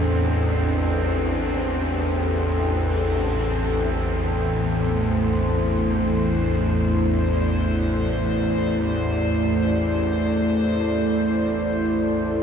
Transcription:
Already playing: A1 E2 C4 D4 A4
4.71 A3 C5
5.27 E4
6.91 D5

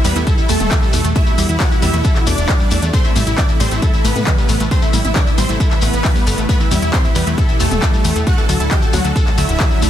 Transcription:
Already playing: B2 E3 G3 E4 G4, impact
0.05 E2 G3 B3 B4 B5, open hi-hat, shekere
0.16 E2 A3 E4 E5, closed hi-hat, shekere
0.27 E4 A4 E5, kick, closed hi-hat, shekere
0.38 E4 E5, shekere
0.49 E2 A3 A4 A5, open hi-hat, shekere
0.60 E1, closed hi-hat, mid tom, shekere
0.71 E3, kick, clap, closed hi-hat, shekere
0.82 G3, shekere
0.93 E2 A3, open hi-hat, shekere
1.04 E2 A3, closed hi-hat, shekere
1.15 A3 E4 F#4 E5 E6, kick, closed hi-hat, shekere
1.26 A3 E4 E5, shekere
1.38 E2 G3 E4 E5, open hi-hat, shekere
1.49 E2 E4 E5, closed hi-hat, shekere
1.60 E3 F#4 F#5 F#6, kick, clap, closed hi-hat, shekere
1.71 E4 E5, shekere
1.82 E2 G3 E4 E5 E6, open hi-hat, mid tom, shekere
1.93 E2 A3 E4 E5, closed hi-hat, shekere
2.04 E4 A4 E5, kick, closed hi-hat, shekere
2.16 E4 E5, clap, shekere
2.27 E2 A3 D4 D5 D6, open hi-hat, shekere
2.38 E1, closed hi-hat, shekere
2.48 E3, kick, clap, closed hi-hat, shekere
2.60 G3, shekere
2.71 E2 A3, open hi-hat, shekere
2.82 E2 A3, closed hi-hat, shekere
2.93 C3 A3 C4 A4 C5 C6, kick, closed hi-hat, shekere
3.04 A3 E4 E5, shekere
3.16 A1 G3 E4 E5, open hi-hat, mid tom, shekere
3.27 A1 E4 E5, closed hi-hat, shekere
3.38 E3 D4 D5 D6, kick, clap, closed hi-hat, shekere
3.48 E4 E5, shekere
3.60 A1 G3 C4 C5 C6, open hi-hat, shekere
3.71 A1 A3 E4 E5, closed hi-hat, shekere
3.82 E4 A4 E5, kick, closed hi-hat, shekere
3.93 E4 E5, shekere
4.05 A1 A3 B3 B4 B5, open hi-hat, shekere
4.16 A2, closed hi-hat, mid tom, shekere
4.26 E3, kick, clap, closed hi-hat, shekere
4.38 G3, shekere
4.49 A1 A3, open hi-hat, shekere
4.60 A1 A3, closed hi-hat, shekere
4.71 A3 C4 B4 C5 C6, kick, closed hi-hat, shekere
4.82 A3 E4 E5, shekere
4.93 A1 G3 E4 E5, open hi-hat, mid tom, shekere
5.04 A1 E4 E5, closed hi-hat, mid tom, shekere
5.16 E3 D4 D5 D6, kick, clap, closed hi-hat, shekere
5.27 E4 E5, shekere
5.38 A1 G3 C4 C5 C6, open hi-hat, mid tom, shekere
5.49 A1 A3 E4 E5, closed hi-hat, shekere
5.60 E4 A4 E5, kick, closed hi-hat, shekere
5.71 E4 E5, clap, shekere
5.81 A1 A3 B3 B4 B5, open hi-hat, shekere
5.93 A1, closed hi-hat, shekere
6.04 E3, kick, clap, open hi-hat, shekere
6.16 G3, shekere
6.27 G1 A3, open hi-hat, shekere
6.38 A1 A3, closed hi-hat, shekere
6.49 B2 G3 A3 B3 G4 B4 B5, kick, closed hi-hat, shekere
6.60 E3 E4 E5, shekere
6.71 E2 G3 E4 E5, open hi-hat, mid tom, shekere
6.82 E2 E4 E5, closed hi-hat, shekere
6.93 E3 C4 C5 C6, kick, clap, closed hi-hat, shekere
7.04 E4 E5, shekere
7.15 E2 G3 B3 B4 B5, open hi-hat, shekere
7.27 E2 A3 E4 E5, closed hi-hat, shekere
7.38 E4 A4 E5, kick, closed hi-hat, shekere
7.48 E4 E5, shekere
7.60 E2 A3 A4 A5, open hi-hat, shekere
7.71 E1, closed hi-hat, mid tom, shekere
7.82 E3, kick, clap, closed hi-hat, shekere
7.93 G3, shekere
8.04 E2 A3, open hi-hat, shekere
8.16 E2 A3, closed hi-hat, shekere
8.27 A2 D3 F#3 A3 D4 F#4 F#5 F#6, kick, closed hi-hat, shekere
8.38 E3 A4 A5, shekere
8.49 D2 F#3 A4 A5, open hi-hat, shekere
8.60 D2 E4 A4 A5, closed hi-hat, shekere
8.71 E3 G4 G5 G6, kick, clap, closed hi-hat, shekere
8.82 A4 A5, shekere
8.93 D2 F#3 F#4 F#5 F#6, open hi-hat, mid tom, shekere
9.04 D2 A3 A4 A5, closed hi-hat, shekere
9.16 A4 A5, kick, closed hi-hat, shekere
9.27 A4 A5, clap, shekere
9.38 D2 A3 E4 E5 E6, open hi-hat, shekere
9.49 D1, closed hi-hat, shekere
9.60 E3, kick, clap, closed hi-hat, shekere
9.70 F#3, shekere
9.82 D2 A3, open hi-hat, shekere

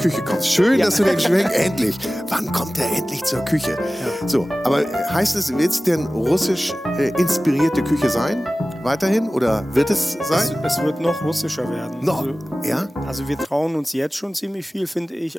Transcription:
Already playing: G#1 C3 D#5
0.14 C#5
0.29 F3 C4 C#4 D#4 C5
0.58 A#4
0.73 G2
1.03 D5
1.16 G3 A#3 F4
1.46 E5
1.60 C2
2.03 A3 A#3 C4 D4 E4
2.48 F2
2.80 A4
2.90 G3 A3 E4 F4
3.22 C5
3.34 C2 E5
3.64 D5
3.78 G3 A3 E4 F4 C5
4.06 A#4
4.21 A#1
4.50 D5
4.65 G#3 A#3 D4 F#4
4.84 D#5
4.94 F5
5.09 F1 F2
5.52 G#3 A#3 D4 F#4
5.96 D#2 D#3
6.26 A#4
6.40 F#3 C#4 D#4 F4
6.69 C#5
6.85 A#1 D#5
7.15 C#5
7.28 F#3 C#4 D#4 F4 C5
7.47 G#4
7.59 B4
7.73 D2 F#3
8.02 D5
8.15 F#3 C4 D4 E4
8.46 E5
8.60 A1
9.03 F#3 C4 D4 E4
9.46 C#2
9.77 A#4
9.89 F3 C4 C#4 D#4
10.20 C#5
10.32 G#1 C3 D#5
10.54 E5
10.64 F5
10.76 F3 C4 C#4 D#4 C5
11.07 C#5
11.20 G#1
11.64 F3 C4 C#4 D#4
12.09 G#1
12.51 F3 C4 C#4 D#4
12.96 C#2
13.39 C4 C#4 F4 C5

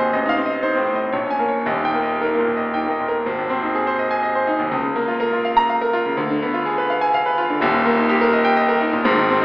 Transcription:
Already playing: G#1 D#2 C4 D#4 C5 D#5 G#5
0.13 A1 D#5
0.25 D#4 F5
0.37 C4
0.46 D#5
0.63 D#4 C5
0.75 A2 C4
0.87 A2
0.95 D#5
1.12 A#1 C#5
1.26 C#4
1.30 G#5
1.39 A#3
1.48 C#5
1.65 D#1 D#2 D#5
1.80 D#4
1.85 G5
1.94 A#3
2.03 D#5
2.21 D#4 A#4
2.34 A#3
2.39 A#2
2.48 A#2
2.57 D#5
2.74 D#4 G5
2.86 A#3
2.91 D#5
2.99 A#2
3.08 A#4
3.26 G#1
3.38 D#2
3.50 C4
3.62 D#4
3.75 G#4
3.87 C5
3.99 D#5
4.11 G#5
4.23 D#5
4.35 C5
4.47 D#4
4.59 D#2
4.71 C#2
4.83 C#3
4.96 A#3
5.08 F4
5.20 A#4
5.33 F4
5.45 F5
5.57 A#5
5.70 F5
5.81 A#4
5.93 F4
6.05 C#3
6.17 D2
6.30 D3
6.42 B3
6.54 F4
6.65 G#4
6.78 B4
6.90 F5
7.01 G#5
7.14 F5
7.26 B4
7.38 F4
7.50 D3
7.61 D#1 D#2
7.74 A#2
7.85 A#3
7.97 D#4
8.09 G4
8.21 A#4
8.33 D#5
8.45 G5
8.57 D#5
8.69 A#4
8.81 D#4
8.93 A#2
9.04 G#1 G#2
9.17 D#3
9.30 C4
9.41 D#4

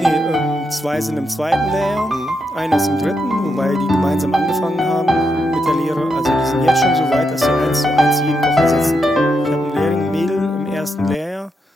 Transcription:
Already playing: C#4 A4
0.05 E3 G5
0.34 D3 D4 A4 F#5
0.93 A2
1.52 D2 G5
1.68 A5
1.81 B5
1.97 C6
2.11 D6
2.28 C6
2.41 B5
2.58 A5
2.72 G2 G3 D4 G4 G5
3.01 G3
3.17 B5
3.31 G3 C6
3.61 G3
3.75 B5
3.89 F#2 F#3 D4 A5
4.19 F#3
4.34 G5
4.48 F#3 A5
4.79 F#3 F#5
5.08 E2 E3 E4 G4 G5
5.37 E3
5.53 B5
5.66 E3 C6
5.97 E3
6.11 B5
6.25 C2 C3 E4 G4 A5
6.54 C3
6.68 G5
6.82 C3 F#5
7.12 C3 E5
7.41 D2 D3 C4 F#4 D5
7.70 D3
7.84 F#5
7.98 D3 G5
8.27 D3
8.43 F#5
8.57 E2 E3 B3 G4 E5
8.85 E3
9.03 D5
9.16 D3 D4 F#4 C5
9.45 D3 A4
9.76 G2 G3 D4 G4
10.08 G3
10.37 G3
10.67 G3
10.98 G2 G3

